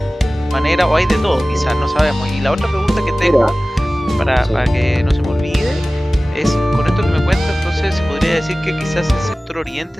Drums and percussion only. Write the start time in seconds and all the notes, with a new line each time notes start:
0.21 kick, ride
0.51 ride
0.81 ride
1.10 kick, snare, ride
1.40 ride
1.70 ride
1.99 kick, crash
2.29 ride
2.58 ride
2.88 kick, snare, ride
3.18 ride
3.48 ride
3.77 kick, high tom
4.08 snare
4.37 kick
4.66 kick, mid tom
4.81 mid tom
4.96 mid tom
5.10 kick
5.24 floor tom
5.39 floor tom
5.54 kick, crash
5.84 ride
6.13 kick, ride
6.44 snare
6.73 high tom
6.88 mid tom
7.03 mid tom
7.18 floor tom
7.32 kick, crash
7.62 ride
7.92 ride
8.21 kick, snare, ride
8.51 ride
8.81 ride
9.10 kick, ride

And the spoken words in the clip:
manera o hay de todo quizás, no sabemos. Y la otra pregunta que tengo, para, para que no se me olvide, es con esto que me cuenta, entonces se podría decir que quizás el sector oriente